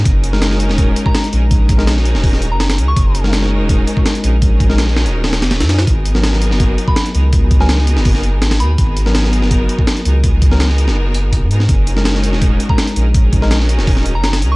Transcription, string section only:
X:1
M:4/4
L:1/8
Q:1/4=165
K:G#m
V:1 name="String section"
[CDFGA]6- [CDFGA] [CDFGA] | [CDFGA]6- [CDFGA] [CDFGA] | [CDFGA]6- [CDFGA] [CDFGA] | [CDFGA]6- [CDFGA] [CDFGA] |
[B,DFGA]6- [B,DFGA] [B,DFGA] | [B,DFGA]6- [B,DFGA] [B,DFGA] | [B,DFGA]6- [B,DFGA] [B,DFGA] | [B,DFGA]6- [B,DFGA] [B,DFGA] |
[CDFGA]6- [CDFGA] [CDFGA] | [CDFGA]6- [CDFGA] [CDFGA] |]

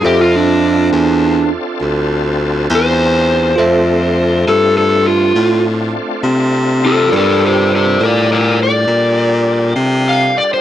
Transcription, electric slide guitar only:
X:1
M:12/8
L:1/16
Q:3/8=68
K:Dm
V:1 name="Electric slide guitar"
G F D8 z8 c6- | c6 A2 A2 F4 z8 [FA]2 | [FA]2 [Gc]2 [Gc]2 [Bd]2 [Bd]2 d8 z2 f2 d c |]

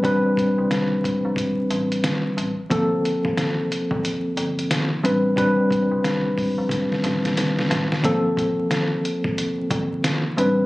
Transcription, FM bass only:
X:1
M:4/4
L:1/16
Q:"Swing 16ths" 1/4=90
K:Aphr
V:1 name="FM bass" clef=bass
A,,,2 z C,,4 B,,, z2 A,,,2 z2 A,,, z | G,,,3 F,,,4 G,,, z2 G,,,2 z2 A,,,2- | A,,,2 z C,,4 B,,, z2 A,,,2 z2 A,,, z | G,,,2 z6 z G,,, G,,,2 z2 A,,,2 |]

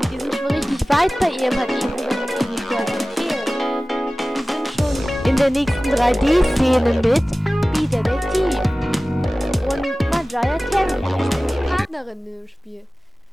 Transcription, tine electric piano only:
X:1
M:4/4
L:1/16
Q:"Swing 16ths" 1/4=101
K:G#m
V:1 name="Tine electric piano"
z3 [B,CEG] z6 z [B,CEG] z4 | z3 [B,CEG] z3 [B,CEG] [B,CEG] z [B,CEG] z [B,CEG] z [B,CEG] z | z3 [B,DFA] z6 z [B,DFA]2 z3 | z3 [B,DFA] z6 [B,DFA]6 |
z3 [B,CEG] z6 z [B,CEG]2 z3 |]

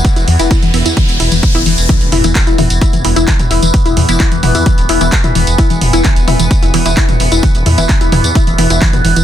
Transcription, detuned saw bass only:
X:1
M:4/4
L:1/16
Q:1/4=130
K:C
V:1 name="Detuned saw bass" clef=bass
z E,,, E,, E,,, z E,,, E,,, E,, z E,,, E,,, E,,, z D,,, E,,, E,,, | z E,,, E,,, E,,, z E,,, E,,, E,,, z F,,, E,,, E,,, z E,,, E,,, E,,, | z E,,, E,, E,,, z E,,, E,,, E,, z D,,, E,,, E,,, z E,,, E,,, E,,, | z E,,, E,,, E,,, z E,,, E,,, E,,, z F,,, E,,, E,,, z E,,, E,,, E,,, |
z E,,, E,, E,,, z E,,, E,,, E,, z D,,, E,,, E,,, z E,,, E,,, E,,, |]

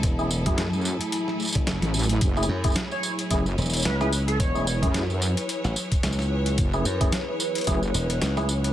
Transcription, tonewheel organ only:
X:1
M:4/4
L:1/16
Q:"Swing 16ths" 1/4=110
K:F#m
V:1 name="Tonewheel organ"
z [A,CEG] z [A,CEG]2 z8 z3 | z [A,CEG] z [A,CEG] z4 [A,CEG] z4 [A,CEG] z2 | z [A,CEG] z [A,CEG]2 z8 z3 | z [A,CEG] z [A,CEG] z4 [A,CEG] z4 [A,CEG] z2 |]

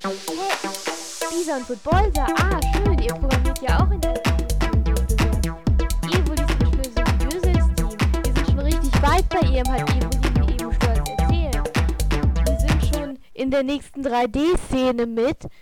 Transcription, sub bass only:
X:1
M:4/4
L:1/16
Q:"Swing 16ths" 1/4=128
K:Em
V:1 name="Sub bass" clef=bass
z16 | E,,, z E,,, z3 G,,,3 D,,, z E,,, z E,,, z B,,,- | B,,,2 E,,, z3 G,,, z B,,,3 G,,, z E,,, z2 | E,,, z E,,, z3 G,,,3 D,,, z E,,, z E,,, z B,,,- |
B,,,2 E,,, z3 G,,, z B,,,2 E,,,4- E,,, z | E,,, z E,,, z3 G,,,3 D,,, z E,,, z E,,, z B,,,- | B,,,2 E,,, z3 G,,, z B,,,3 G,,, z E,,, z2 |]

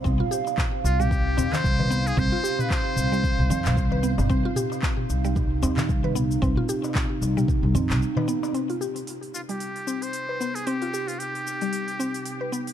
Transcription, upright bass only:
X:1
M:4/4
L:1/16
Q:"Swing 16ths" 1/4=113
K:Cm
V:1 name="Upright bass" clef=bass
C,, z4 z C,,4 E,,2 C,,4 | C,, z4 z C,,3 C,, F,, C,,4 G,,, | C,, z4 z C,,4 E,,2 C,,4 | C,, z4 z C,,3 C,, F,, C,, z4 |
z16 | z16 |]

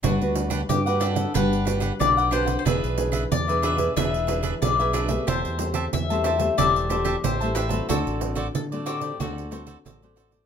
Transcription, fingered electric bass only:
X:1
M:4/4
L:1/16
Q:1/4=92
K:G
V:1 name="Fingered electric bass" clef=bass
G,,, D,,3 G,,4 G,,,4 B,,,4 | E,,, B,,,3 E,,4 E,,,4 B,,,4 | E,,, E,,3 E,,4 E,,,4 A,,,4 | D,, A,,,3 D,4 D,,4 A,,,4 |]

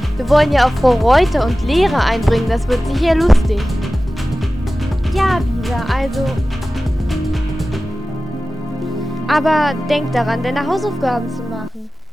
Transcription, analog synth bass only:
X:1
M:4/4
L:1/16
Q:"Swing 16ths" 1/4=123
K:Fm
V:1 name="Analog synth bass" clef=bass
z2 F,,, z2 F,,,3 F,,,3 C,,3 F,,, z | z2 F,,, z2 F,,,3 F,,,3 C,,3 F,,, z | z2 E,,, z2 E,,,3 E,,,3 B,,,3 E,,, z | z2 E,,, z2 E,,,3 E,,3 E,,, z2 B,,, z |
z16 | z16 |]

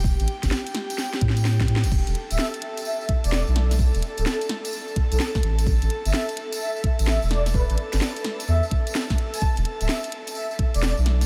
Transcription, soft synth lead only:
X:1
M:4/4
L:1/16
Q:"Swing 16ths" 1/4=128
K:Em
V:1 name="Soft synth lead"
z16 | z3 e e z3 e e z d d z3 | z3 A A z6 A A z3 | z3 e e z3 e e z2 e e d z |
B B z6 e z6 a | z3 e e z3 e e z d d z3 |]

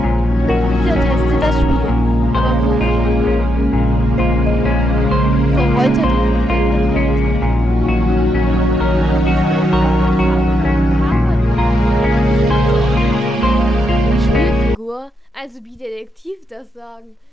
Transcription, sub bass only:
X:1
M:4/4
L:1/16
Q:1/4=65
K:Bbm
V:1 name="Sub bass" clef=bass
B,,,2 B,,,2 B,,,2 B,,,2 B,,,2 B,,,2 B,,,2 B,,,2 | B,,,2 B,,,2 B,,,2 B,,,3 z B,,,2 B,,,2 B,,,2 | B,,,2 B,,,2 B,,,2 B,,,3 z B,,,2 B,,,2 B,,,2 | B,,,2 B,,,2 B,,,2 B,,,3 z B,,,2 B,,,2 B,,,2 |]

